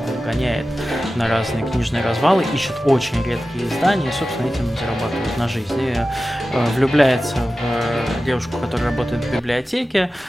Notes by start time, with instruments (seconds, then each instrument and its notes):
Already playing: fingered electric bass B2, clean electric guitar D4
0.07 honky-tonk piano C4 E4 F#4 A4, ride
0.32 fingered electric bass D2, kick, snare, ride
0.55 muted overdriven electric guitar stroke
0.77 honky-tonk piano F#4 A4, snare, ride
0.89 overdriven electric guitar D3 F#3 C4 E4, honky-tonk piano C4 E4 F#4 A4
1.02 fingered electric bass F#2, muted overdriven electric guitar stroke, snare, ride
1.24 overdriven electric guitar D3 F#3 C4 E4
1.47 fingered electric bass D2, honky-tonk piano F#4 A4, ride
1.61 honky-tonk piano C4 E4 F#4 A4
1.72 fingered electric bass F#2, muted overdriven electric guitar stroke, kick, ride
1.95 overdriven electric guitar D3 F#3 C4 E4
2.18 fingered electric bass A2, honky-tonk piano F#4 A4, ride
2.30 overdriven electric guitar D3 F#3 C4 E4, honky-tonk piano C4 E4 F#4 A4
2.43 fingered electric bass G1, clean electric guitar C5, snare, ride
2.66 clean electric guitar D5, muted overdriven electric guitar stroke
2.88 honky-tonk piano C4 E4 F#4 A4, clean electric guitar A4, ride
3.14 fingered electric bass A1, clean electric guitar C5, kick, ride
3.36 clean electric guitar A4, muted overdriven electric guitar stroke
3.58 honky-tonk piano G4 B4, ride
3.71 overdriven electric guitar A2 G3 B3 C#4, honky-tonk piano C#4 E4 G4 B4
3.83 fingered electric bass C#2, clean electric guitar C5, muted overdriven electric guitar stroke, snare, ride
4.06 overdriven electric guitar A2 G3 B3 C#4, clean electric guitar C#5
4.29 fingered electric bass A1, honky-tonk piano G4 B4, snare, ride
4.42 honky-tonk piano C#4 E4 G4 B4
4.54 fingered electric bass C#2, muted overdriven electric guitar stroke, kick, ride
4.77 overdriven electric guitar A2 G3 B3 C#4
4.99 fingered electric bass E2, honky-tonk piano G4 B4, ride
5.12 overdriven electric guitar A2 G3 B3 C#4, honky-tonk piano C#4 E4 G4 B4
5.24 fingered electric bass F#2, kick, snare, ride
5.48 muted overdriven electric guitar stroke
5.69 honky-tonk piano C#4 E4 G4 B4, ride
5.95 fingered electric bass G1, clean electric guitar G5, kick, ride
6.18 muted overdriven electric guitar stroke
6.40 honky-tonk piano A4 B4, snare, ride
6.52 overdriven electric guitar G3 B3 F4 A4, honky-tonk piano D4 F4 A4 B4
6.65 fingered electric bass B1, muted overdriven electric guitar stroke, snare, ride
6.88 overdriven electric guitar G3 B3 F4 A4
7.10 fingered electric bass G1, honky-tonk piano A4 B4, clean electric guitar F5, ride
7.23 honky-tonk piano D4 F4 A4 B4
7.35 fingered electric bass B1, muted overdriven electric guitar stroke, kick, ride
7.58 overdriven electric guitar G3 B3 F4 A4
7.81 fingered electric bass D2, honky-tonk piano A4 D5, clean electric guitar A4, snare, ride
7.93 overdriven electric guitar G3 B3 F4 A4, honky-tonk piano D4 F4 A4 B4
8.06 fingered electric bass E2, kick, snare, ride
8.28 muted overdriven electric guitar stroke
8.52 honky-tonk piano D4 F4 A4 B4, ride
8.77 fingered electric bass D2, clean electric guitar D4, kick, snare, ride
8.98 muted overdriven electric guitar stroke
9.22 honky-tonk piano A4 C5, ride
9.33 overdriven electric guitar D3 F#3 C4 E4, honky-tonk piano E4 F#4 A4 C5